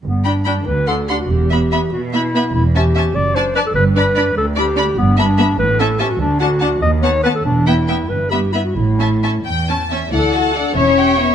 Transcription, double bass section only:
\new Staff \with { instrumentName = "Double bass section" } { \clef bass \time 6/8 \key g \major \tempo 4. = 96 g,,4 r8 d,4 r8 | e,,4 r2 | e,,4 r8 fis,,4 r8 | g,,4 r2 |
\key d \major g,,4 r8 a,,4 r8 | d,4 r8 dis,4 r8 | e,,4 r8 g,,4 r8 | a,,4 r2 |
d,4. e,,4. | }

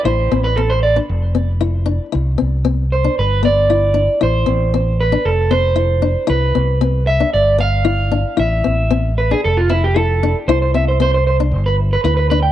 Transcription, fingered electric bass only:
\new Staff \with { instrumentName = "Fingered electric bass" } { \clef bass \time 4/4 \key c \major \tempo 4 = 115 a,,8 a,,4. f,,2 | c,8 c,4. g,,2 | a,,8 a,,4. f,,2 | c,8 c,4. g,,2 |
a,,8 a,,4. f,,2 | c,2 g,,4 d,4 | }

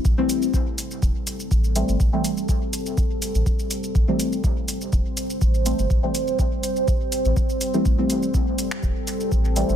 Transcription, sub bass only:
\new Staff \with { instrumentName = "Sub bass" } { \clef bass \time 4/4 \key a \minor \tempo 4 = 123 a,,16 r4. r16 e,,16 r8. a,,8. g,,16 | a,,16 r2 r8 a,,16 r4 | a,,16 r4. r16 e,,16 r8. a,,8. g,,16 | a,,16 r2 r8 a,,16 r4 |
a,,16 r4. r16 e,,16 r8. a,,8. g,,16 | }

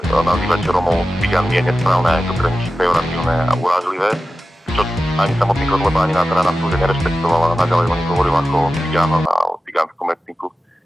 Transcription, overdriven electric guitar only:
\new Staff \with { instrumentName = "Overdriven electric guitar" } { \clef bass \time 4/4 \key cis \dorian \tempo 4 = 104 e,8 gis,8 e,8 fis,8 gis,8 b,4 fis,8 | ais,8 e,8 e,8 b,8 r2 | ais,8 dis8 ais,8 cis8 dis8 e4 cis8 | e8 ais,8 ais,8 e8 cis4 dis4 | }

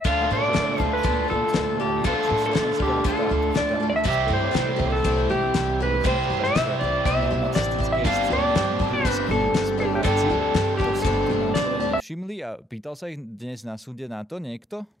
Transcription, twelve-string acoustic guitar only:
\new Staff \with { instrumentName = "Twelve-string acoustic guitar" } { \time 4/4 \key d \minor \tempo 4 = 120 <d f d' f' a'>8 <d' f' a'>8 <f d' f' a'>8 <d' f' a'>8 <d f d' f' a'>8 <d' f' a'>8 <f d' f' a'>8 <d' f' a'>8 | <d f d' f' a'>8 <d' f' a'>8 <f d' f' a'>8 <d' f' a'>8 <d f d' f' a'>8 <d' f' a'>8 <f d' f' a'>8 <d' f' a'>8 | <c g c' e' g'>8 <c' e' g'>8 <g c' e' g'>8 <c' e' g'>8 <c g c' e' g'>8 <c' e' g'>8 <g c' e' g'>8 <c' e' g'>8 | <c g c' e' g'>8 <c' e' g'>8 <g c' e' g'>8 <c' e' g'>8 <c g c' e' g'>8 <c' e' g'>8 <g c' e' g'>8 <c' e' g'>8 |
<g, d g c' d' g'>8 <g c' d' g'>8 <g c' d' g'>8 <g c' d' g'>8 <g, d g c' d' g'>8 <g c' d' g'>8 <g c' d' g'>8 <g c' d' g'>8 | <g, d g c' d' g'>8 <g c' d' g'>8 <g c' d' g'>8 <g c' d' g'>8 <g, d g c' d' g'>8 <g c' d' g'>8 <g c' d' g'>8 <g c' d' g'>8 | }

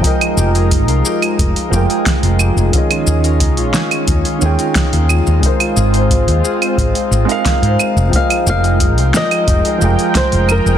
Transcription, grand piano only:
\new Staff \with { instrumentName = "Grand piano" } { \time 4/4 \key f \minor \tempo 4 = 89 <f aes f' bes' ees'' g''>2~ <f aes f' bes' ees'' g''>8 <f aes f' bes' g''>4. | <ees des' f' aes' ees''>2~ <ees des' f' aes' ees''>8 <ees des' f' aes' g''>4. | <aes ees' f' bes' c''>2~ <aes ees' f' bes' c''>8 r16 <aes ees' f' bes' f''>4~ <aes ees' f' bes' f''>16 | <f aes f' bes' ees'' g''>2~ <f aes f' bes' ees'' g''>8 <f aes f' bes' g''>4. | }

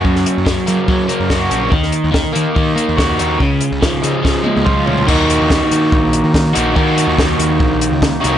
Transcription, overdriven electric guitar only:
\new Staff \with { instrumentName = "Overdriven electric guitar" } { \time 4/4 \key dis \minor \tempo 4 = 143 <fis, fis ais cis' fis'>4 fis8 ais8 fis8 ais8 fis'8 cis'8 | dis4 dis8 ais8 dis8 ais8 fis'8 dis'8 | cis4 eis8 gis8 eis8 gis8 eis'8 cis'8 | <dis ais dis' fis'>2.~ <dis ais dis' fis'>8 <dis ais dis' fis'>8 |
<dis ais dis' fis'>2.~ <dis ais dis' fis'>8 <dis ais dis' fis'>8 | }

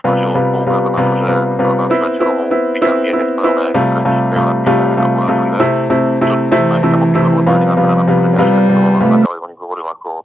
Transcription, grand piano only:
\new Staff \with { instrumentName = "Grand piano" } { \time 6/8 \key g \mixolydian \tempo 4. = 65 <c g b f'>8 <c g b f'>8 <c g b f'>8 <c g b f'>8 <c g b f'>8 <c g b f'>8 | <b c' e'>8 <b c' e'>8 <b c' e'>8 <b c' e'>8 <b c' e'>8 <b c' e'>8 | <c g a f'>8 <c g a f'>8 <c g a f'>8 <c g a f'>8 <c g a f'>8 <c g a f'>8 | <c a c' e'>8 <c a c' e'>8 <c a c' e'>8 <c a c' e'>8 <c a c' e'>8 <c a c' e'>8 |
<c g b f'>8 <c g b f'>8 <c g b f'>8 <c g b f'>8 <c g b f'>8 <c g b f'>8 | }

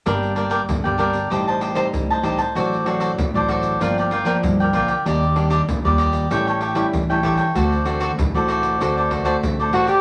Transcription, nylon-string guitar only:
\new Staff \with { instrumentName = "Nylon-string guitar" } { \time 4/4 \key g \minor \tempo 4 = 96 << { <g bes d'>8 <g bes d'>8 r16 <g bes d'>16 <g bes d'>16 r16 <g c' ees'>8. <g c' ees'>8. <g c' ees'>16 r16 | <fis c' d'>16 r16 <fis c' d'>8. <fis c' d'>8. <f bes d'>8 r16 <f bes d'>8. <f bes d'>16 r16 | <g bes d'>16 r16 <g bes d'>8 r16 <g bes d'>8. <g cis' e'>8 r16 <g cis' e'>8 <g cis' e'>16 <g cis' e'>16 r16 | <a c' fis'>16 r16 <a c' fis'>8 r16 <a c' fis'>8. <a c' fis'>8. <a c' fis'>8. <a c' fis'>16 r16 | } \\ { g,4 d4 a,4 a,4 | a,4 a,4 g,4 d4 | ees4 bes,4 a,4 e4 | d4 a,4 d4 a,4 | } >> }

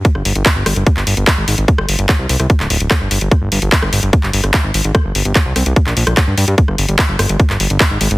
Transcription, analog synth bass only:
\new Staff \with { instrumentName = "Analog synth bass" } { \clef bass \time 4/4 \key g \phrygian \tempo 4 = 147 r16 g,,16 g,,16 g,,16 r16 g,,16 g,,16 g,,16 r16 g,,16 g,,16 g,,16 r16 aes,,16 aes,,16 aes,,16 | r16 g,,16 g,,16 g,,16 r16 c,16 c,16 c,16 r16 d,,16 d,,16 d,,16 r16 g,,16 g,,16 g,,16 | r16 g,,16 g,,16 g,,16 r16 g,,16 g,,16 g,,16 r16 g,,16 g,,16 g,,16 r16 aes,,16 aes,,16 aes,,16 | r16 g,,16 g,,16 g,,16 r16 c,16 c,16 c,16 r16 bes,,16 bes,,16 bes,,16 r16 g,16 g,16 g,16 |
r16 g,,16 g,,16 g,,16 r16 g,,16 g,,16 g,,16 r16 g,,16 g,,16 g,,16 r16 aes,,16 aes,,16 aes,,16 | }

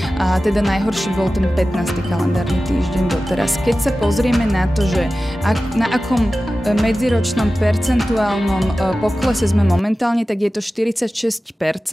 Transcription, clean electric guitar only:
\new Staff \with { instrumentName = "Clean electric guitar" } { \time 4/4 \key c \dorian \tempo 4 = 98 <f a c' d'>4. <f a c' d'>2~ <f a c' d'>8 | <ees g bes d'>4. <ees g bes d'>2~ <ees g bes d'>8 | <f bes c' d'>4. <f bes c' d'>2~ <f bes c' d'>8 | <g a c' ees'>4. <g a c' ees'>2~ <g a c' ees'>8 | }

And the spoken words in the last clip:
A teda najhorší bol ten 15. kalendárny týždeň doteraz. Keď sa pozrieme na to, že ak, na akom e, medziročnom percentuálnom e, poklese sme momentálne, tak je to 46%,